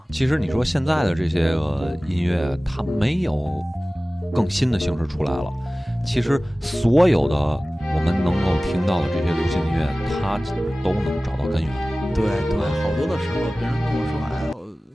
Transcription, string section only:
7.80 8.72 A#3 medium
7.80 8.72 C4 medium
7.80 8.25 G4 medium
8.29 8.76 F4 medium
8.29 8.76 G4 medium
8.29 8.73 A#4 loud
8.77 9.23 F4 medium
8.77 9.23 G4 medium
8.77 9.24 C5 medium
9.24 9.69 F4 medium
9.24 9.69 G4 medium
9.24 9.69 A#4 loud
9.72 10.64 A#3 medium
9.72 10.64 E4 medium
9.72 10.44 G4 medium
10.48 10.57 G4 medium
10.69 11.60 E4 medium
10.69 11.40 G#4 medium
11.64 12.11 D#4 medium
11.64 12.08 G4 medium
12.12 12.57 D#4 medium
12.12 12.57 F4 medium
12.12 12.57 A#4 loud
12.60 13.08 D#4 medium
12.60 13.52 G#4 medium
12.60 13.05 C5 loud
13.09 13.53 D#4 medium
13.09 13.53 A#4 loud
13.57 14.48 A#3 medium
13.57 14.48 D#4 medium
13.57 14.30 G4 loud
14.31 14.50 G4 medium

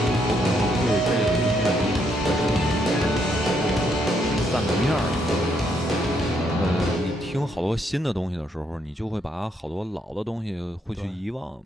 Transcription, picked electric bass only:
0.14 0.24 B1 loud
0.29 0.39 B1 medium
0.43 0.53 A2 medium
0.59 0.69 B1 medium
0.75 0.84 B1 loud
0.88 0.98 B1 loud
1.03 1.23 B2 loud
1.35 1.45 A2 loud
1.50 1.59 B1 loud
1.63 1.74 B2 medium
1.79 1.89 A1 medium
1.95 2.05 D2 loud
2.08 2.18 D2 medium
2.23 2.34 D2 loud
2.39 2.49 B2 loud
2.56 2.66 D2 loud
2.70 2.80 D2 loud
2.85 2.95 B2 loud
3.01 3.11 D2 loud
3.16 3.26 D2 medium
3.31 3.41 D2 medium
3.46 3.66 D3 medium
3.77 3.87 B2 loud
3.92 4.01 D2 medium
4.09 4.18 D3 medium
4.23 4.33 B1 medium
4.37 4.48 E1 medium
4.53 4.64 E1 medium
4.68 4.79 E1 medium
4.83 4.94 E1 medium
4.98 5.09 E1 medium
5.13 5.24 E2 medium
5.28 5.50 E2 medium
5.59 5.70 E1 medium
5.73 5.85 E1 medium
5.88 5.99 E1 medium
6.04 6.15 E1 medium
6.19 6.30 E1 medium
6.34 6.45 E2 medium
6.48 6.70 E2 medium
6.80 6.94 E1 medium

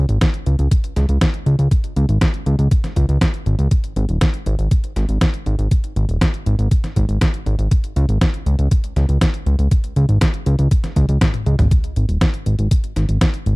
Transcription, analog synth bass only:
0.09 0.18 G#1 medium
0.46 0.56 C#2 medium
0.59 0.68 C#2 medium
0.96 1.06 C#2 loud
1.09 1.18 C#2 medium
1.46 1.56 C#2 medium
1.59 1.68 C#2 medium
1.96 2.06 C#2 loud
2.09 2.18 G#1 medium
2.46 2.56 C#2 medium
2.59 2.68 C#2 medium
2.96 3.06 C#2 loud
3.09 3.18 C#2 medium
3.46 3.56 G#1 loud
3.59 3.68 C#2 medium
3.96 4.06 G#1 medium
4.09 4.18 D#1 medium
4.46 4.56 G#1 medium
4.59 4.68 G#1 medium
4.96 5.06 G#1 loud
5.09 5.18 G#1 medium
5.46 5.56 G#1 medium
5.59 5.68 G#1 medium
5.96 6.06 G#1 medium
6.09 6.18 D#1 medium
6.46 6.56 G#1 medium
6.59 6.68 G#1 medium
6.96 7.06 G#1 loud
7.09 7.18 G#1 medium
7.46 7.56 G#1 medium
7.59 7.68 G#1 medium
7.96 8.06 C#2 loud
8.09 8.18 G#1 medium
8.46 8.56 C#2 loud
8.59 8.68 C#2 medium
8.96 9.06 C#2 loud
9.09 9.18 C#2 medium
9.46 9.56 C#2 medium
9.59 9.68 C#2 medium
9.96 10.06 C#2 medium
10.09 10.18 G#1 medium
10.46 10.56 C#2 loud
10.59 10.68 C#2 medium
10.96 11.06 C#2 loud
11.09 11.18 C#2 medium
11.46 11.56 C#2 loud
11.59 11.68 G#1 medium
11.96 12.06 G#1 medium
12.09 12.18 D#1 medium
12.46 12.56 G#1 medium
12.59 12.68 G#1 medium
12.96 13.06 G#1 loud
13.09 13.18 G#1 medium
13.46 13.56 G#1 medium

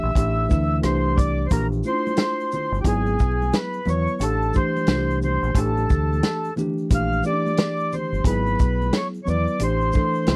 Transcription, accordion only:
0.00 0.80 E5 loud
0.84 1.19 C5 medium
1.17 1.47 D5 medium
1.46 1.51 C5 medium
1.52 1.67 A#4 loud
1.87 2.53 C5 loud
2.54 2.80 C5 loud
2.81 2.86 G4 medium
2.87 3.56 G#4 medium
3.55 3.89 B4 medium
3.89 4.23 C#5 loud
4.23 4.56 A4 loud
4.57 5.19 C5 loud
5.25 5.58 C5 medium
5.58 6.54 A4 medium
6.95 7.24 F5 loud
7.26 7.95 D5 loud
7.94 8.24 C5 medium
8.27 8.96 B4 loud
8.95 9.07 C#5 medium
9.23 9.28 C#5 medium
9.29 9.62 D5 loud
9.64 10.35 C5 loud

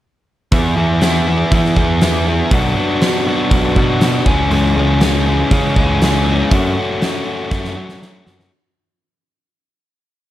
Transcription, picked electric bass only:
0.52 0.74 E2 medium
0.77 1.42 E2 medium
1.52 1.73 E3 medium
1.76 2.42 E2 medium
2.51 2.73 B1 loud
3.51 3.73 B1 medium
3.76 4.20 B2 medium
4.26 4.48 C#2 medium
4.51 4.73 C#2 loud
4.76 5.42 C#2 medium
5.51 5.73 C#3 medium
5.77 6.42 C#2 medium
6.52 6.74 F#2 medium
7.51 7.73 F#2 medium
7.77 8.20 F#3 medium
8.27 8.48 F#2 medium

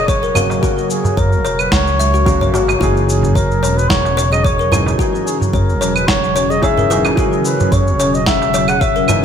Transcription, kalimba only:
0.08 0.21 C#5 loud
0.23 0.34 A#4 medium
0.35 0.62 A#4 medium
0.63 1.16 F#4 loud
1.17 1.31 C#5 medium
1.45 1.59 C#5 medium
1.72 1.85 F#5 loud
2.00 2.13 E5 medium
2.14 2.25 F#4 medium
2.26 2.40 F#4 medium
2.41 2.53 C#5 medium
2.54 2.68 F#4 medium
2.81 3.34 F#4 loud
3.36 3.50 C#5 medium
3.63 3.77 C#5 medium
3.90 4.16 F#5 loud
4.17 4.31 C#5 loud
4.32 4.44 G#4 medium
4.45 4.58 C#5 medium
4.59 4.71 A#4 medium
4.72 4.98 B4 medium
4.99 5.52 F#4 loud
5.54 5.68 C#5 medium
5.81 5.95 C#5 medium
6.08 6.34 F#5 loud
6.36 6.50 C#5 loud
6.50 6.62 G#4 medium
6.63 6.76 C#5 medium
6.78 6.89 A#4 medium
6.90 7.16 B4 medium
7.18 7.71 F#4 loud
7.72 7.86 C#5 medium
8.00 8.13 C#5 medium
8.27 8.53 F#5 loud
8.54 8.68 C#5 loud
8.69 8.81 G#4 medium
8.81 8.94 C#5 loud
8.96 9.07 A#4 medium
9.08 9.25 B4 medium

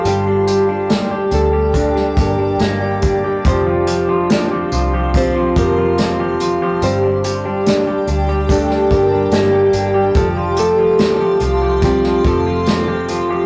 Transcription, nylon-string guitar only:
0.07 1.29 G3 medium
0.07 1.34 G4 loud
1.33 2.14 A3 medium
1.33 2.14 A4 medium
2.20 3.43 A#3 medium
2.20 3.06 A#4 medium
3.06 3.47 A4 medium
3.47 4.27 C4 medium
3.47 4.27 C5 loud
4.32 5.11 D4 medium
4.32 5.12 D5 loud
5.16 5.54 C4 medium
5.16 5.58 C5 loud
5.58 6.79 A#3 medium
5.58 6.84 A#4 medium
6.83 7.62 C4 medium
6.83 7.68 C5 loud
7.68 8.46 D4 medium
7.68 8.46 D5 loud
8.51 8.89 A3 medium
8.51 8.93 A4 loud
8.93 10.12 A#3 medium
8.93 10.16 A#4 medium
10.16 10.27 A3 medium
10.16 10.28 A4 loud
10.59 11.80 A3 medium
10.59 11.85 A4 loud
11.85 12.23 G3 medium
11.85 12.23 G4 loud
12.26 13.46 A3 medium
12.26 13.46 A4 medium

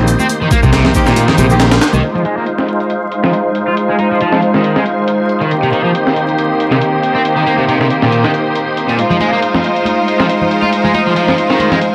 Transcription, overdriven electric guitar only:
0.20 0.26 C4 medium
0.42 0.47 D#3 medium
0.52 0.59 A#3 medium
0.64 0.69 C3 medium
0.73 0.84 C3 medium
0.85 0.91 C3 medium
1.07 1.27 A#2 medium
1.28 1.34 D#3 medium
1.39 1.46 C3 medium
1.94 2.03 D#3 medium
2.15 2.21 F3 medium
2.25 2.36 G#3 medium
2.37 2.43 A#3 medium
3.24 3.30 F3 medium
3.67 3.73 F4 medium
3.89 3.95 G#3 medium
3.99 4.06 D#4 medium
4.11 4.17 F3 medium
4.21 4.32 F3 medium
4.33 4.39 F3 medium
4.55 4.75 D#3 medium
4.76 4.82 G#3 medium
5.41 5.51 D#3 medium
5.63 5.69 C3 medium
5.73 5.84 D#3 medium
5.85 5.91 F3 medium
6.72 6.78 C3 medium
7.15 7.21 C4 medium
7.37 7.43 D#3 medium
7.47 7.54 A#3 medium
7.59 7.65 C3 medium
7.69 7.79 C3 medium
7.80 7.86 C3 medium
8.02 8.23 A#2 medium
8.24 8.30 D#3 medium
8.89 8.99 A#2 medium
9.11 9.17 F3 medium
9.21 9.32 G#3 medium
9.33 9.39 A#3 medium
10.20 10.26 F3 medium
10.63 10.69 F4 medium
10.85 10.91 G#3 medium
10.95 11.02 D#4 medium
11.07 11.13 F3 medium
11.16 11.27 F3 medium
11.28 11.34 F3 medium
11.50 11.71 D#3 medium
11.71 11.78 G#3 medium

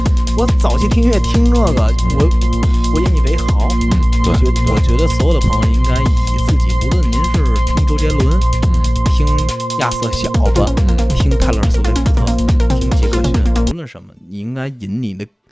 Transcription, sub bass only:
0.17 0.27 A#1 medium
0.27 0.38 A#1 loud
0.39 0.48 A#1 medium
0.60 0.70 A#1 medium
0.70 0.81 A#1 loud
0.81 0.91 A#1 medium
1.03 1.12 A#1 medium
1.13 1.24 A#1 loud
1.24 1.34 A#1 medium
1.46 1.55 A#1 medium
1.56 1.66 A#1 loud
1.67 1.77 A#1 medium
1.89 1.98 A#1 medium
1.99 2.09 A#1 loud
2.10 2.20 A#1 medium
2.31 2.41 A#1 medium
2.41 2.52 A#1 medium
2.53 2.63 A#1 medium
2.74 2.84 A#1 medium
2.84 2.95 A#1 loud
2.96 3.06 A#1 medium
3.17 3.27 A#1 medium
3.27 3.38 A#1 loud
3.38 3.48 A#1 medium
3.60 3.69 A#1 medium
3.70 3.81 A#1 loud
3.81 3.91 A#1 medium
4.03 4.12 A#1 medium
4.13 4.24 A#1 loud
4.24 4.34 A#1 medium
4.46 4.55 A#1 medium
4.56 4.66 A#1 loud
4.67 4.77 A#1 medium
4.88 4.98 A#1 medium
4.99 5.09 A#1 loud
5.10 5.20 A#1 medium
5.31 5.41 A#1 medium
5.42 5.52 A#1 loud
5.53 5.63 A#1 medium
5.74 5.84 A#1 medium
5.84 5.95 A#1 loud
5.96 6.06 A#1 medium
6.17 6.27 A#1 medium
6.27 6.38 A#1 medium
6.39 6.49 A#1 medium
6.60 6.70 A#1 medium
6.70 6.81 A#1 loud
6.81 6.91 A#1 medium
7.03 7.12 A#1 medium
7.13 7.24 A#1 loud
7.24 7.34 A#1 medium
7.46 7.55 A#1 medium
7.56 7.66 A#1 loud
7.67 7.77 A#1 medium
7.89 7.98 A#1 medium
7.99 8.09 A#1 loud
8.10 8.20 A#1 medium
8.31 8.41 A#1 medium
8.41 8.52 A#1 loud
8.53 8.63 A#1 medium
8.74 8.84 A#1 medium
8.84 8.95 A#1 loud
8.96 9.06 A#1 medium
9.17 9.27 A#1 medium
9.27 9.38 A#1 loud
9.38 9.48 A#1 medium
10.46 10.55 A#1 medium
10.56 10.67 A#1 loud
10.67 10.77 A#1 medium
10.89 10.98 A#1 medium
10.99 11.09 A#1 loud
11.10 11.20 A#1 medium
11.31 11.41 A#1 medium
11.42 11.52 A#1 medium
11.53 11.63 A#1 medium
11.74 11.84 A#1 medium
11.84 11.95 A#1 loud
11.96 12.06 A#1 medium
12.17 12.27 A#1 medium
12.27 12.38 A#1 loud
12.39 12.49 A#1 medium
12.60 12.70 A#1 medium
12.70 12.81 A#1 loud
12.81 12.91 A#1 medium
13.03 13.12 A#1 medium
13.13 13.24 A#1 loud
13.24 13.34 A#1 medium
13.46 13.55 A#1 medium
13.56 13.66 A#1 loud
13.67 13.71 A#1 medium

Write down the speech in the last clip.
我早期听音乐听这个，嗯我我引以为豪。嗯，我觉得，我觉得所有的朋友应该以自己，无论您是听周杰伦、嗯听亚瑟小子、嗯听泰勒·斯威夫特、嗯，听杰克逊，无论什么，你应该引你的